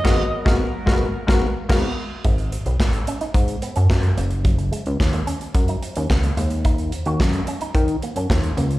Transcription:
<<
  \new Staff \with { instrumentName = "Alto saxophone" } { \time 4/4 \key gis \minor \tempo 4 = 109 dis''4 r2. | r1 | r1 | r1 | }
  \new Staff \with { instrumentName = "Clean electric guitar" } { \time 4/4 \key gis \minor r1 | gis16 r8 b16 r8 cis'16 dis'16 r8 b16 cis'16 r8 ais16 r16 | fis16 r16 gis16 r8 ais16 cis'16 r8 dis'16 r16 cis'16 r16 ais16 gis16 r16 | dis'16 r8 fis'16 r8 cis'16 dis'16 r8 ais16 cis'16 r8 ais16 r16 | }
  \new Staff \with { instrumentName = "Analog polysynth" } { \time 4/4 \key gis \minor <gis ais b fis' ais'>8 r16 <gis ais b fis' ais'>8 r16 <gis ais b fis' ais'>8 r16 <gis ais b fis' ais'>8 r16 <gis ais b fis' ais'>8 r8 | r1 | r1 | r1 | }
  \new Staff \with { instrumentName = "Analog synth pad" } { \time 4/4 \key gis \minor <fis b ais'>1 | r1 | r1 | r1 | }
  \new Staff \with { instrumentName = "Analog synth bass" } { \clef bass \time 4/4 \key gis \minor gis,,8 r16 gis,,8 r16 gis,,8 r16 gis,,8 r16 gis,,8 r8 | gis,,8. b,,16 gis,,8 r8 gis,8 r16 fis,16 fis,8 fis,,8~ | fis,,8. cis,16 dis,8 r8 fis,8 r16 dis,16 cis,8 dis,8~ | dis,8. dis,16 fis,8 r8 dis8 r16 fis,16 dis,8 cis,8 | }
  \new DrumStaff \with { instrumentName = "Drums" } \drummode { \time 4/4 <cymc bd sn>8. <bd sn>16 r8 <bd sn>8 r16 <bd sn>8. <cymc bd sn>4 | <hh bd>16 hh16 hh16 hh16 <hc bd sn>16 hh16 hh16 hh16 <hh bd>16 hh16 hh16 hh16 <hc bd sn>16 hh16 hh16 hh16 | <hh bd>16 hh16 hh16 hh16 <hc bd sn>16 hh16 hh16 hh16 <hh bd>16 hh16 hh16 hh16 <hc bd sn>16 hh16 hh16 hh16 | <hh bd>16 hh16 hh16 hh16 <hc bd sn>16 hh16 hh16 hh16 <hh bd>16 hh16 hh16 hh16 <hc bd sn>16 hh16 hh16 hh16 | }
>>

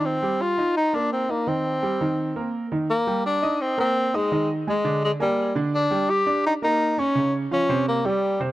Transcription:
<<
  \new Staff \with { instrumentName = "Grand piano" } { \time 4/4 \key c \minor \tempo 4 = 169 <ees ees'>8 <g g'>4 <ees' ees''>4 <bes bes'>4 <ees' ees''>8 | <ees ees'>4 <g g'>8 <ees ees'>4 <bes bes'>4 <ees ees'>8 | r8 <g g' g''>4 <ees' ees'' ees'''>4 <bes bes' bes''>4 <ees' ees'' ees'''>8 | <ees ees' ees''>4 <aes aes' aes''>8 <d d' d''>4 <bes bes' aes''>4 <d d' d''>8~ |
<d d' d''>8 <g g' g''>4 <d' d'' d'''>4 <bes bes' bes''>4 <des' des'' des'''>8 | <des des' des''>4 <f f' f''>8 <c c' c''>4 <g g' g''>4 <c c' c''>8 | }
  \new Staff \with { instrumentName = "Tenor saxophone" } { \time 4/4 \key c \minor c'4 f'4 ees'8 d'8 c'8 bes8 | c'2. r4 | bes4 d'4 c'8 c'4 aes8~ | aes8 r8 aes4 aes8 g4 r8 |
d'4 g'4 ees'8 ees'4 des'8~ | des'8 r8 des'4 bes8 g4 r8 | }
>>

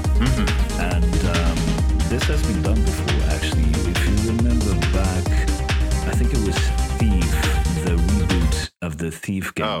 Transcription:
<<
  \new Staff \with { instrumentName = "Supersaw synth" } { \time 4/4 \key ees \major \tempo 4 = 138 <ees' ees''>16 aes'16 <ees' ees''>16 aes'16 aes'16 <bes bes'>16 aes'16 aes'16 aes'16 <aes aes'>16 aes'16 aes'16 aes'16 <aes aes'>16 aes'16 aes'16 | <ees' ees''>16 ees'16 <d' d''>16 ees'16 ees'16 <ees' ees''>16 ees'16 ees'16 ees'16 <g' g''>16 ees'16 ees'16 ees'16 <g' g''>16 ees'16 ees'16 | <c' c''>16 f'16 <bes bes'>16 f'16 f'16 <c' c''>16 f'16 f'16 f'16 <ees' ees''>16 f'16 f'16 f'16 <f' f''>16 f'16 f'16 | <ees' ees''>16 g'16 <d' d''>16 g'16 r16 <ees' ees''>16 g'16 g'16 g'16 <g' g''>16 g'16 g'16 g'16 <g' g''>16 g'16 g'16 |
<g' g''>16 bes'16 <f' f''>16 bes'16 bes'16 <g' g''>16 bes'16 bes'16 bes'16 <g' g''>16 bes'16 bes'16 bes'16 <c'' c'''>16 bes'16 bes'16 | }
  \new Staff \with { instrumentName = "String section" } { \clef bass \time 4/4 \key ees \major <c aes bes ees'>8 <c aes bes ees'>16 <c aes bes ees'>16 <c aes bes ees'>8 <c aes bes ees'>8 <c aes bes ees'>8 <c aes bes ees'>16 <c aes bes ees'>8 <c aes bes ees'>16 <c aes bes ees'>8 | <ees g bes g'>8 <ees g bes g'>16 <ees g bes g'>16 <ees g bes g'>8 <ees g bes g'>8 <ees g bes g'>8 <ees g bes g'>16 <ees g bes g'>8 <ees g bes g'>16 <ees g bes g'>8 | <c f aes f'>8 <c f aes f'>16 <c f aes f'>16 <c f aes f'>8 <c f aes f'>8 <c f aes f'>8 <c f aes f'>16 <c f aes f'>8 <c f aes f'>16 <c f aes f'>8 | <ees g c' g'>8 <ees g c' g'>16 <ees g c' g'>16 <ees g c' g'>8 <ees g c' g'>8 <ees g c' g'>8 <ees g c' g'>16 <ees g c' g'>8 <ees g c' g'>16 <ees g c' g'>8 |
<ees g bes g'>8 <ees g bes g'>16 <ees g bes g'>16 <ees g bes g'>8 <ees g bes g'>8 <ees g bes g'>8 <ees g bes g'>16 <ees g bes g'>8 <ees g bes g'>16 <ees g bes g'>8 | }
  \new Staff \with { instrumentName = "Acid bass" } { \clef bass \time 4/4 \key ees \major aes16 aes16 c'16 aes16 aes16 g16 aes16 aes16 aes16 aes16 ees'16 aes16 c'16 c'16 aes,16 aes16 | ees16 ees16 g16 ees16 ees'16 d16 ees16 ees16 ees16 ees16 g16 ees16 ees'16 d16 ees16 ees16 | f16 f16 aes16 f16 f'16 ees16 f16 f16 f16 f16 aes16 f16 f'16 ees16 f16 f16 | c16 c16 ees16 c16 c'16 bes,16 c16 c16 c16 c16 ees16 c16 c'16 bes,16 c16 c16 |
ees16 ees16 g16 ees16 ees'16 d16 ees16 ees16 ees16 ees16 g16 ees16 ees'16 d16 ees16 ees16 | }
  \new Staff \with { instrumentName = "Analog synth bass" } { \clef bass \time 4/4 \key ees \major r16 aes,,16 aes,,16 aes,,16 r16 aes,,16 aes,,16 aes,,16 r16 aes,,16 aes,,16 aes,16 r16 aes,,16 aes,,16 aes,,16 | r16 ees,16 ees,16 ees,16 r16 ees,16 ees,16 ees,16 r16 ees,16 ees,16 f,16 r16 ees,16 ees,16 ees,16 | r16 f,16 f,16 f,16 r16 f,16 f,16 f,16 r16 f,16 f,16 g,16 r16 f,16 f,16 f,16 | r16 c,16 c,16 c,16 r16 c,16 c,16 c,16 r16 c,16 c,16 d,16 r16 c,16 c,16 c,16 |
r16 ees,16 ees,16 ees,16 r16 ees,16 ees,16 ees,16 r16 ees,16 ees,16 f,16 r16 ees,16 ees,16 ees,16 | }
  \new DrumStaff \with { instrumentName = "Drums" } \drummode { \time 4/4 <hh bd>16 hh16 <hc hho bd>16 hh16 <hc hh bd>16 hh16 hho16 hh16 <hh bd>16 hho16 <hho bd sn>16 <hh sn>16 <hc hh bd sn>16 <hh sn>16 <hho sn>16 <hh sn>16 | <hh bd>16 hh16 <hc hho>16 hh16 <hc hh bd>16 hh16 hho16 hh16 <hh bd>16 hh16 hho16 hh16 <hc hh bd>16 hh16 hho8 | <hh bd>16 hh16 <hc hho bd>16 hh16 <hc hh bd>16 hh16 hho16 hh16 <hh bd>16 hho16 <hho bd>16 hh16 <hc hh bd>16 hh16 hho8 | <hh bd>16 hh16 <hc hho>16 hh16 <hc hh bd>16 hh16 hho16 hh16 <hh bd>16 hh16 hho16 hh16 <hc hh bd>16 hh16 hho8 |
<hh bd>16 hh16 <hc hho bd>16 hh16 <hc hh bd>16 hh16 hho16 hh16 <hh bd>16 hho16 <hho bd>16 hh16 <hc hh bd>16 hh16 hho8 | }
>>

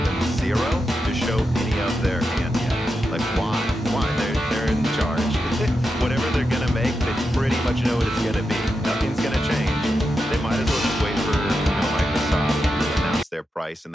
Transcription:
<<
  \new Staff \with { instrumentName = "Distorted electric guitar" } { \clef bass \time 4/4 \key d \lydian \tempo 4 = 181 <e, b, e>8 <e, b,>8 <e, b,>8 <e, b, e>8 <e, b,>8 <e, b, e>8 <e, b,>8 <e, b,>8 | <e, b,>8 <e, b,>8 <e, b, e>8 <e, b,>8 <e, b,>8 <e, b, e>8 <e, b,>8 <e, b,>8 | <a, e a>8 <a, e>8 <a, e>8 <a, e a>8 <a, e>8 <a, e a>8 <a, e>8 <a, e>8 | <d a d'>8 <d a>8 <d a d'>8 <d a>8 <d a>8 <d a d'>8 <d a>8 <d a>8 |
<e, b, e>8 <e, b,>8 <e, b,>8 <e, b, e>8 <e, b,>8 <e, b, e>8 <e, b,>8 <e, b,>8 | <e, b,>8 <e, b,>8 <e, b, e>8 <e, b,>8 <e, b,>8 <e, b, e>8 <e, b,>8 <e, b,>8 | <a, e a>8 <a, e>8 <a, e>8 <a, e a>8 <a, e>8 <a, e a>8 <a, e>8 <a, e>8 | <d a d'>8 <d a>8 <d a d'>8 <d a>8 <d a>8 <d a d'>8 <d a>8 <d a>8 |
<g, d g>2~ <g, d g>8 <g, d g>8 <g, d g>8 <d a d'>8~ | <d a d'>2 <d a d'>8 <d a d'>4 <e, b, e>8 | }
  \new Staff \with { instrumentName = "Picked electric bass" } { \clef bass \time 4/4 \key d \lydian e,,4 e,,8 e,,8 e,,8 e,8 e,,8 e,,8 | e,,4 e,,8 e,,8 e,,8 e,8 e,,8 gis,,8 | a,,4 a,,8 a,,8 a,,8 a,8 a,,8 a,,8 | d,4 d,8 d,8 d,8 d8 d,8 dis,8 |
e,,4 e,,8 e,,8 e,,8 e,8 e,,8 e,,8 | e,,4 e,,8 e,,8 e,,8 e,8 e,,8 b,,8 | a,,4 a,,8 a,,8 a,,8 a,8 a,,8 a,,8 | d,4 d,8 d,8 d,8 d8 d,8 gis,,8 |
g,,8 g,,8 g,,4 g,,8 g,,8 cis,8 d,8 | d,4 d,4 d,4 fis,8 e,,8 | }
  \new DrumStaff \with { instrumentName = "Drums" } \drummode { \time 4/4 <hho bd>8 sn8 <hho bd>8 sn8 <hho bd>8 sn8 <hho bd>8 sn8 | <hho bd>8 sn8 <hho bd>8 sn8 <hho bd>8 sn8 <hho bd>8 sn8 | <hho bd>8 sn8 <hho bd>8 sn8 <hho bd>8 sn8 <hho bd>8 sn8 | <hho bd>8 sn8 <hho bd>8 sn8 <hho bd>8 sn8 <hho bd>8 sn8 |
<hho bd>8 sn8 <hho bd>8 sn8 <hho bd>8 sn8 <hho bd>8 sn8 | <hho bd>8 sn8 <hho bd>8 sn8 <hho bd>8 sn8 <hho bd>8 sn8 | <hho bd>8 sn8 <hho bd>8 sn8 <hho bd>8 sn8 <hho bd>8 sn8 | <hho bd>8 sn8 <hho bd>8 sn8 <hho bd>8 sn8 <bd sn>8 sn8 |
<cymc bd>8 sn8 <bd cymr>8 sn8 <bd cymr>8 sn8 <bd cymr>8 sn8 | <bd cymr>8 sn8 <bd cymr>8 sn8 <bd cymr>8 sn8 <bd cymr>8 sn8 | }
>>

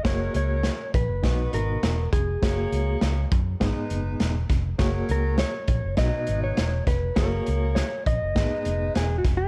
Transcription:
<<
  \new Staff \with { instrumentName = "Clean electric guitar" } { \time 4/4 \key fis \major \tempo 4 = 101 cis''8 cis''4 b'4 ais'4 gis'8~ | gis'4 r2. | r8 ais'8 cis''4 dis''8. cis''8. b'8 | ais'4 cis''8 dis''4. \tuplet 3/2 { gis'8 fis'8 gis'8 } | }
  \new Staff \with { instrumentName = "Reed electric piano" } { \time 4/4 \key fis \major <ais fis' gis' cis''>4~ <ais fis' gis' cis''>16 r8. <b dis' fis' dis''>4~ <b dis' fis' dis''>16 r8. | <ais fis' gis' cis''>4~ <ais fis' gis' cis''>16 r8. <b dis' gis' dis''>4~ <b dis' gis' dis''>16 r8. | <ais fis' gis' cis''>4~ <ais fis' gis' cis''>16 r8. <b dis' fis' dis''>4~ <b dis' fis' dis''>16 r8. | <ais fis' gis' bis' cis''>4~ <ais fis' gis' bis' cis''>16 r8. <ais b dis' gis' dis''>4~ <ais b dis' gis' dis''>16 r8. | }
  \new Staff \with { instrumentName = "Reed electric piano" } { \clef bass \time 4/4 \key fis \major r2 b,4. r8 | r2 gis,4. r8 | r2 b,4. r8 | r2 gis,4. r8 | }
  \new Staff \with { instrumentName = "Saxophone section" } { \time 4/4 \key fis \major <fis cis' ais'>4. r8 <b fis' dis''>4. r8 | <ais gis' cis''>4. r8 <gis dis' b'>4. r8 | <fis cis' ais'>4. r8 <fis dis' b'>4. r8 | <ais gis' cis''>4. r8 <gis dis' b'>4. r8 | }
  \new Staff \with { instrumentName = "Fingered electric bass" } { \clef bass \time 4/4 \key fis \major fis,,8 cis,8. r16 ais,,16 fis,,16 b,,8 gis,,8 e,,8 eis,,8 | fis,,8 cis,8 cis,8 fis,8 gis,,16 r16 fis,,8 e,,8 eis,,8 | fis,,8 cis,8. r16 ais,,16 fis,,16 b,,16 r16 gis,,8 e,,8 eis,,8 | fis,,8 cis,8. r16 ais,,16 fis,,16 gis,,16 r16 eis,,8 e,,8 eis,,8 | }
  \new DrumStaff \with { instrumentName = "Drums" } \drummode { \time 4/4 <hh bd sn>8 hh8 <hh sn>8 <hh bd>8 <hh bd sn>8 hh8 <hh sn>8 <hh bd>8 | <hh bd sn>8 hh8 <hh sn>8 <hh bd>8 <hh bd sn>8 hh8 <hh sn>8 <hh bd sn>8 | <hh bd sn>8 hh8 <hh sn>8 <hh bd>8 <hh bd sn>8 hh8 <hh sn>8 <hh bd sn>8 | <hh bd sn>8 hh8 <hh sn>8 <hh bd>8 <hh bd sn>8 hh8 <hh sn>8 <hh bd sn>8 | }
>>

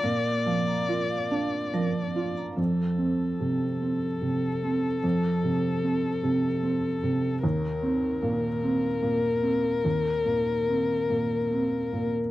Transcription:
<<
  \new Staff \with { instrumentName = "Vibraphone" } { \time 3/4 \key f \mixolydian \tempo 4 = 73 bes'16 r16 f''16 bes''16 bes'16 f''16 f''16 r16 bes'16 r16 f''16 bes''16 | r2. | r2. | r2. |
r2. | }
  \new Staff \with { instrumentName = "Violin" } { \time 3/4 \key f \mixolydian d''2~ d''8. r16 | a'2.~ | a'2. | bes'2.~ |
bes'2~ bes'8. r16 | }
  \new Staff \with { instrumentName = "Felt piano" } { \clef bass \time 3/4 \key f \mixolydian <bes, f'>8 f8 f'8 d'8 f8 f'8 | f,8 c'8 c8 c'8 c8 c'8 | f,8 c8 c'8 c8 c'8 c8 | ees,8 c'8 bes,8 c'8 bes,8 c'8 |
ees,8 bes,8 c'8 bes,8 c'8 bes,8 | }
>>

